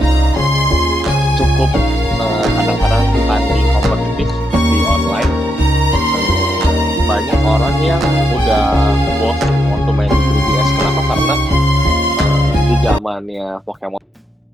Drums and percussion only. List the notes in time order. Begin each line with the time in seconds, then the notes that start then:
1.05 clap
2.44 clap
3.84 clap
5.23 clap
6.62 clap
8.02 clap
9.42 clap
10.80 clap
12.19 clap